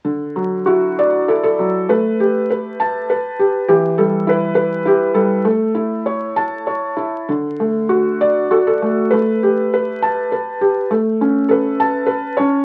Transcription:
\new Staff \with { instrumentName = "Felt piano" } { \time 3/4 \key d \major \tempo 4 = 100 << { r4 fis'4 a'16 a'8. | b'2~ b'8 r8 | g'8 a'8 b'8 r8 g'8 a'8~ | a'8 r2 r8 |
r4 fis'4 a'16 a'8. | b'2~ b'8 r8 | r4 a'4 b'8 cis''8 | } \\ { d8 fis8 e'8 d''8 e'8 fis8 | a8 g'8 b'8 a''8 b'8 g'8 | e8 g8 e'8 b'8 e'8 g8 | a8 e'8 cis''8 a''8 cis''8 e'8 |
d8 a4 d''8 fis'8 a8 | a8 g'8 b'8 a''8 b'8 g'8 | a8 cis'8 b'8 a''4 cis'8 | } >> }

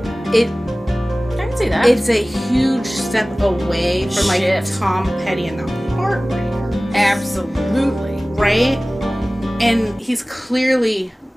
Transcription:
<<
  \new Staff \with { instrumentName = "Tine electric piano" } { \time 4/4 \key ees \lydian \tempo 4 = 144 bes'8 r4 c''8 d''8 c''8 bes'8 c''8~ | c''8 r4. <bes bes'>8 <aes des' f' aes'>4. | <c' ees' g' c''>8 <a a'>4 <g c' ees' ges' g'>8 r2 | <c' c''>8 <bes f' g' bes'>4. <des' g' bes' des''>8 <c' c''>4 <bes f' g' bes'>8 |
r2 <d' aes' bes' d''>8 <c' g' bes' c''>4. | <e' g' bes' e''>8 <d' g' bes' d''>4 <d' g' bes' d''>8 r2 | }
  \new Staff \with { instrumentName = "Tine electric piano" } { \time 4/4 \key ees \lydian <g d' f'>2~ <g d' f'>8 <g d' f'>8 r4 | <aes c' f'>2 <ces' f' g'>4. r8 | r4. <ees bes>2~ <ees bes>8 | r8 <f g des'>4. r2 |
<g bes c' d'>4. r2 r8 | <g bes d'>2 <g bes cis'>4. r8 | }
  \new Staff \with { instrumentName = "Nylon-string guitar" } { \time 4/4 \key ees \lydian << { <g d' f'>8 <g d' f'>4. <g d' f'>2 | <aes c' f'>4. <g ces' f'>4. <g ces' f'>4 | <g bes ees'>8 <g bes ees'>4. <g bes ees'>4. r8 | <g des' f'>4. <g des' f'>4. <g des' f'>8 r8 |
<g c' d'>8 <g c' d'>4. <g c' d'>2 | <bes d' g'>4. <g bes des'>4 <g bes cis'>8 <g bes cis'>4 | } \\ { ees2 bes,2 | d2 des2 | c2 g,2 | ees2 bes,2 |
aes,2 ees2 | e2 a,2 | } >> }
  \new Staff \with { instrumentName = "Upright bass" } { \clef bass \time 4/4 \key ees \lydian ees,4. bes,,16 r16 bes,,2 | d,4. aes,8 des,2 | c,4. g,16 r16 g,2 | ees,4. bes,,16 r16 bes,,2 |
aes,,4. ees,16 r16 ees,2 | e,,4. g,,8 a,,2 | }
  \new DrumStaff \with { instrumentName = "Drums" } \drummode { \time 4/4 <bd sn>8 <ss sn>8 sn8 <bd sn>8 <bd ss sn>8 sn8 sn8 <bd sn>8 | <bd ss sn>8 sn8 sn8 <bd ss sn>8 <bd sn>8 sn8 <ss sn>8 <bd sn>8 | <bd sn>8 <ss sn>8 sn8 <bd sn>8 <bd ss sn>8 sn8 sn8 <bd sn>8 | <bd ss sn>8 sn8 sn8 <bd ss sn>8 <bd sn>8 sn8 <ss sn>8 <bd sn>8 |
<bd sn>8 <ss sn>8 sn8 <bd sn>8 <bd ss sn>8 sn8 sn8 <bd sn>8 | <bd ss sn>8 sn8 sn8 <bd ss sn>8 <bd sn>8 sn8 <ss sn>8 <bd sn>8 | }
>>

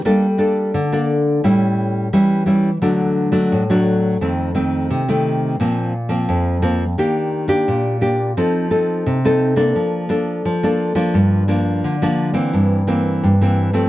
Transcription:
\new Staff \with { instrumentName = "Nylon-string guitar" } { \time 4/4 \key f \mixolydian \tempo 4 = 86 << { <bes d' a'>16 r16 <bes d' a'>8. <bes d' a'>8. <g cis' e'>4 <g cis' e'>8 <g cis' e'>16 r16 | <fis a d'>8. <fis a d'>8 <fis a d'>8. <ees a c'>8 <ees a c'>8. <ees a c'>8. | \key bes \major <f bes c'>8 r16 <f bes c'>8. <f bes c'>16 r16 <bes d' g'>8. <bes d' g'>8. <bes d' g'>8 | <c' ees' a'>8 <c' ees' a'>8. <c' ees' a'>8 <bes d' a'>8. <bes d' a'>8. <bes d' a'>8 <f bes d'>16~ |
<f bes d'>8 <f bes d'>8. <f bes d'>8 <e bes c'>8. <e bes c'>8. <e bes c'>8 <f a c'>16 | } \\ { g4 d4 a,4 e4 | d4 a,4 f,4 c4 | bes,4 f,4 ees4 bes,4 | f4 c4 f4 f4 |
g,4 d4 g,4 g,4 | } >> }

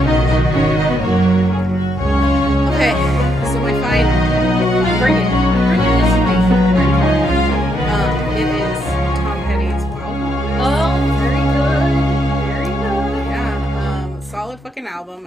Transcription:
<<
  \new Staff \with { instrumentName = "Violin section" } { \time 4/4 \key des \mixolydian \tempo 4 = 122 ees''8 ees''8 des''8 ees''16 ces''16 bes'4 r4 | des''4. ees''8 des''8 ces''8 bes'8 aes'8 | ees''4. ges''8 f''8 ees''8 des''8 ces''8 | des''8 ees''8 des''8 ces''8 des''8 ees''8 f''8 bes'8 |
ces''8 ces''8 ees''4 des''4 r4 | des''1~ | des''1 | }
  \new Staff \with { instrumentName = "Violin section" } { \time 4/4 \key des \mixolydian <ges' ees''>2 <ges' des''>4 aes'8 ges'8 | <aes' des''>8 <f' f''>8 <aes' des''>8 <f' f''>8 <aes' des''>8 <f' f''>8 <aes' des''>8 <f' f''>8 | <ees' ges''>8 <ges' ees''>8 <ees' ges''>8 <ges' ees''>8 <ees' ges''>8 <ges' ees''>8 <ees' ges''>8 <ges' ees''>8 | <bes' ges''>8 <ges' bes''>8 <bes' ges''>8 <ges' bes''>8 <f' f''>8 <aes' aes''>8 <f' f''>8 <aes' aes''>8 |
<ees'' ges''>8 <ces'' ees''>8 <ees'' ges''>8 <ces'' ees''>8 <f' f''>8 <aes' aes''>8 bes'8 aes'8 | <aes' f''>1~ | <aes' f''>1 | }
  \new Staff \with { instrumentName = "Harp" } { \time 4/4 \key des \mixolydian << { ces8 ees'8 ces''8 ges'8 ges,8 des'8 bes'8 ges'8 | des8 des'8 aes'8 f'8 aes8 des'8 aes'8 f'8 | ces8 ges8 ces''8 ges'8 ces'8 ges8 ces''8 ges'8 | bes,8 ges8 des''8 ges'8 des8 aes8 f''8 f'8 |
ces8 ces'8 ees''8 ges'8 des8 aes8 f''8 f'8~ | f'1~ | f'1 | } \\ { r1 | r1 | r1 | r1 |
r1 | <des aes des' f' f''>1~ | <des aes des' f' f''>1 | } >> }
  \new Staff \with { instrumentName = "Viola section" } { \time 4/4 \key des \mixolydian ees'8 ees'8 des'8 ees'16 ces'16 bes4 r4 | des'4. ees'8 des'8 ces'8 bes8 aes8 | ees'4. ges'8 f'8 ees'8 des'8 ces'8 | des'8 ees'8 des'8 ces'8 des'8 ees'8 f'8 bes8 |
ces'8 ces'8 ees'4 des'4 r4 | des'1~ | des'1 | }
  \new Staff \with { instrumentName = "Cello section" } { \clef bass \time 4/4 \key des \mixolydian ees2 ges4. r8 | r2 f4 des4 | ees4 ces'4 aes4 ges4 | bes4 ges4 f4 des4 |
ees2 f4. r8 | des,1~ | des,1 | }
  \new Staff \with { instrumentName = "Double bass section" } { \clef bass \time 4/4 \key des \mixolydian ces,4 aes,,4 ges,,4. r8 | des,4 des,4 des,4 des,4 | ces,4 ces,4 ces,4 ces,4 | bes,,4 bes,,4 des,4 des,4 |
ces,4 ces,4 des,4 des,4 | des,1~ | des,1 | }
>>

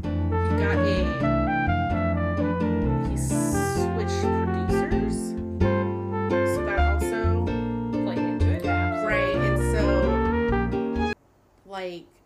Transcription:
<<
  \new Staff \with { instrumentName = "Violin section" } { \time 4/4 \key f \major \tempo 4 = 129 r1 | r1 | r1 | r1 |
r1 | r2. r8 gis''8 | }
  \new Staff \with { instrumentName = "Flugelhorn" } { \time 4/4 \key f \major r8 a'8 bes'8 cis''8 d''8 e''8 g''8 f''8 | e''8 d''8 b'8 bes'8 a'8 c'8 e'8 g'8 | f'8 g'8 a'8 fis'8 g'8 r4. | c''8 f'8 a'8 c''8 d''8 f''8 r4 |
r2 r8 f''8 e''8 cis''8 | d''8 bes'8 c''8 a'8 bes'8 g'8 r8 gis'8 | }
  \new Staff \with { instrumentName = "Nylon-string guitar" } { \time 4/4 \key f \major << { <e a d'>8 r8 <e a d'>8 <e a d'>8 <e a d'>8 <e a d'>4. | <e a d'>4 <e a d'>8 <e a d'>4. <e a d'>8 r8 | <a c' g'>4 <a c' g'>4 <a c' g'>8 <a c' g'>4. | <c' f' a'>4. <c' f' a'>4. <c' f' a'>4 |
<d' a' c''>4 <d' a' c''>8 <d' a' c''>8 <d' a' c''>8 <d' a' c''>4. | <bes d' f'>4 <bes d' f'>8 <bes cis' g'>4. <bes des' g'>8 r8 | } \\ { f,2 c2 | f,2 c2 | f2 f2 | g2 d2 |
bes2 f2 | c2 ees2 | } >> }
  \new Staff \with { instrumentName = "Upright bass" } { \clef bass \time 4/4 \key f \major f,2 c,16 r16 c,8 r8 f,8 | f,2 c,16 r16 c,8 r8 f,8 | f,2 a,,16 r16 a,,8 r8 f,8 | g,2 d,16 r16 d,8 r8 f,8 |
bes,,2 f,16 r16 f,8 r8 bes,,8 | c,2 ees,16 r16 bes,,8 r8 ees,8 | }
>>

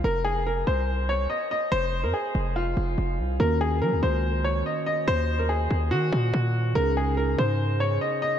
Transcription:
<<
  \new Staff \with { instrumentName = "Upright piano" } { \time 4/4 \key f \phrygian \tempo 4 = 143 bes'8 aes'8 bes'8 c''4 des''8 ees''8 ees''8 | c''8. bes'16 aes'4 f'2 | bes'8 aes'8 bes'8 c''4 des''8 ees''8 ees''8 | c''8. bes'16 aes'4 ges'2 |
bes'8 aes'8 bes'8 c''4 des''8 ees''8 ees''8 | }
  \new Staff \with { instrumentName = "Tine electric piano" } { \time 4/4 \key f \phrygian r1 | r1 | <ees bes des' ges'>1~ | <ees bes des' ges'>1 |
<des des' ees' aes'>1 | }
  \new Staff \with { instrumentName = "808-style bass" } { \clef bass \time 4/4 \key f \phrygian f,,4. c,4. r4 | f,,8. f,16 r8 f,,4 f,,8 f,,8 c,8 | ees,4 ges16 ees,16 des,4. r4 | ees,4. ees,8 ees8 bes,8 bes,4 |
des,4. aes,4. r4 | }
>>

